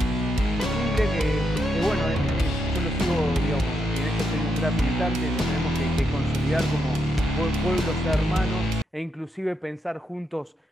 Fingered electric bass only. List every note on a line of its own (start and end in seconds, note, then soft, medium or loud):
0.00 0.34 B1 medium
0.38 0.60 G#1 medium
0.63 0.96 C#1 medium
0.98 1.20 G1 medium
1.21 1.55 G#1 medium
1.58 1.80 C#1 loud
1.82 2.15 D1 medium
2.19 2.40 C#1 medium
2.41 2.96 C#1 loud
3.00 3.34 E1 medium
3.36 3.58 G#1 loud
3.60 4.76 A1 loud
4.79 5.35 B1 loud
5.40 5.95 E1 loud
5.99 7.14 D1 loud
7.18 7.74 C#1 medium
7.78 8.11 E1 medium
8.14 8.36 G#1 loud
8.37 8.82 A1 loud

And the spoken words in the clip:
Chile, que, bueno, es, yo lo sigo, digamos, y en esto soy un gran militante, lo tenemos que, consolidar como pueblos hermanos e inclusive pensar juntos